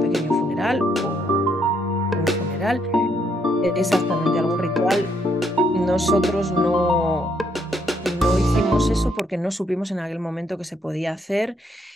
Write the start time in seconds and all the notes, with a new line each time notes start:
Already playing: A#2 F3 A#3 D4 F4 A4
0.15 snare
0.30 G2 G3 A#3 D4 F4 G4 A#4 A#5
0.80 A#3 D4 F4 G4 D6
0.96 snare
1.29 A#3 D4 F4 G4 D6
1.46 C6
1.62 A#5
2.12 cross-stick
2.27 finger snap, snare
2.93 A#2 F3 A3 A#3 D4 F4 D5 A#5
3.44 A#3 D4 F4 A4 D6
3.92 A#3 D4 F4 A4 D6, finger snap, snare
4.10 C6
4.25 A#3 D4 F4 A4 D6
4.76 A#3 D4 F4 A4, cross-stick
4.91 finger snap, snare
5.24 A#3 D4 F4 A4
5.42 snare
5.57 D#2 D#3 F#3 A#3 D#4 F4 F#4 F5 A#5
6.08 A#3 D#4 F4 F#4 D6
6.24 snare
6.56 A#3 D#4 F4 F#4 D6
6.74 C6
6.89 A#5
7.40 cross-stick
7.55 snare
7.73 snare
7.88 snare
8.06 snare
8.21 A#1 A#3 D4 F4 A4 D6, crash
8.54 A3 D4 F4
8.72 A1 A#3 D4 F4 A4 C6